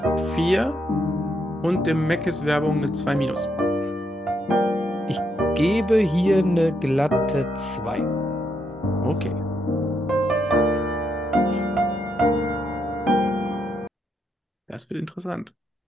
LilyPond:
<<
  \new Staff \with { instrumentName = "Upright piano" } { \time 4/4 \key g \minor \tempo 4 = 70 << { ees''2 r4. c''16 d''16 | d''8. f''16 g''8. f''16 d''4. r8 | ees''2.~ ees''8 c''16 d''16 | d''4 f''8 f''8 f''4 g''4 | } \\ { <g' bes'>2 r2 | <f' bes'>4 <bes' d''>4 <g' bes'>2 | <g' bes'>2.~ <g' bes'>8 r8 | <f' bes'>2 bes'4 bes'4 | } >> }
  \new Staff \with { instrumentName = "Upright piano" } { \clef bass \time 4/4 \key g \minor ees,4 <d ees g>4 bes,,4 <ees g d'>4 | g,4 <f g bes>4 ees,4 <ees g d'>4 | c,4 <ees bes c'>4 g,,4 <ees bes c'>4 | d,4 <f g bes>4 d,4 <f g bes>4 | }
>>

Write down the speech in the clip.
4 und dem Meckes Werbung eine 2 minus. Ich gebe hier eine glatte 2. Okay. Das wird interessant.